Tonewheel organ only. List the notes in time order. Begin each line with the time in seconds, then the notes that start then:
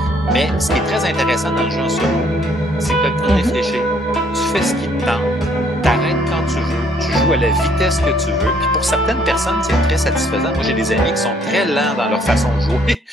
Already playing: G3 C#4 A4
0.68 D3 G#3 B4
5.84 F#3 E4 D5
10.95 G3 C#4 B4